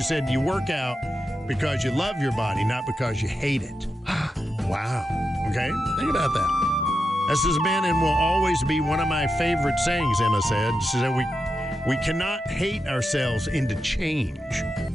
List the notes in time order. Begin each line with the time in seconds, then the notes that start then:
0.06 E5
0.47 G5
0.85 F5
1.62 E5
1.97 G5
2.34 A5
4.60 G5
5.69 E6
6.07 D6
6.83 C#6
7.60 A5
8.83 G5
9.22 F5
10.00 C6
10.42 A#5
10.86 G5
11.32 E5
11.80 E5
12.84 D5
14.37 E5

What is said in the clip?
said, You work out because you love your body, not because you hate it. wow. Okay. Think about that. This has been and will always be one of my favorite sayings, Emma said. She said, We, we cannot hate ourselves into change.